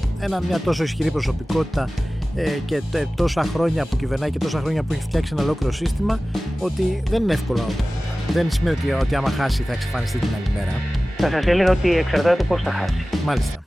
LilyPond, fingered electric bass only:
\new Staff \with { instrumentName = "Fingered electric bass" } { \clef bass \time 4/4 \key c \major \tempo 4 = 124 a,,8 r16 e,16 r16 a,,16 r16 a,,8. e,16 r16 a,,16 r16 a,,16 r16 | a,,8 r16 c,16 r16 a,,16 r16 a,,8. c,16 r16 a,,16 r16 a,,16 r16 | a,,8 r16 e,16 r16 a,,16 r16 a,,8. e,16 r16 a,,16 r16 cis,16 r16 | d,8 r16 a,,16 r16 d,16 r16 d,16 c,8 g,16 r16 b,,8 a,,8 |
a,,8 a,,8 e,16 r16 g,,8 e,8 c,16 r16 d,16 r16 g,,16 r16 | g,,8 g,,8 d,16 r16 f,,8 d,8 b,,16 r16 b,,16 r16 g,16 r16 | c,8 c,8 g,16 r16 a,,8 g,8 e,16 r16 e,16 r16 d,16 r16 | }